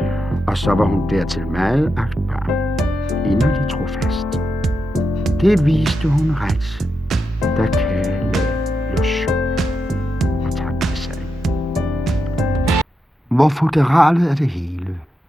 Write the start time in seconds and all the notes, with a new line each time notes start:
Already playing: E3 A3 C4 D4 C5 D5
0.01 G1
0.31 F1
0.63 E3 G3 C4
0.80 E1
1.86 F1
2.17 G1
2.48 G1 C4 C5
2.78 F1 D4 D5, kick, closed hi-hat
3.09 F3 A3 C4, closed hi-hat
3.27 E1
3.41 C4 C5, kick, closed hi-hat
3.71 closed hi-hat
4.01 A3 A4, kick, closed hi-hat
4.32 F1 A3 A4, closed hi-hat
4.64 kick, closed hi-hat
4.95 F1 F3 A3 D4, closed hi-hat
5.26 F1, kick, closed hi-hat
5.57 closed hi-hat
5.74 A1
5.87 kick, snare, closed hi-hat
6.18 closed hi-hat
6.50 kick, closed hi-hat
6.80 F1, closed hi-hat
7.11 A1, kick, snare, closed hi-hat
7.42 F1 E3 A3 C4 C5, closed hi-hat
7.73 D4 D5, kick, closed hi-hat
8.04 closed hi-hat
8.22 A1
8.35 C4 C5, kick, snare, closed hi-hat
8.66 closed hi-hat
8.96 A3 A4, kick, closed hi-hat
9.28 F1 C4 C5, closed hi-hat
9.59 kick, snare, closed hi-hat
9.90 G1, closed hi-hat
10.21 F1 E3 G3 C4, kick, closed hi-hat
10.51 closed hi-hat
10.69 E1
10.82 kick, snare, closed hi-hat
11.13 closed hi-hat
11.44 E3 G3 C4, kick, closed hi-hat
11.75 F1 D4 D5, closed hi-hat
12.07 G1, kick, snare, closed hi-hat
12.38 G1 C4 C5, closed hi-hat, mid tom
12.55 floor tom
12.68 F1 F2 C3 F3 A3 C4 A4 A5, kick, closed hi-hat, crash, shaker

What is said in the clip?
Og så var hun dertil meget agtbar inderligt trofast. Det viste hun ret, da Kala lå syg og tabte sig. Hvor futeralet er det hele.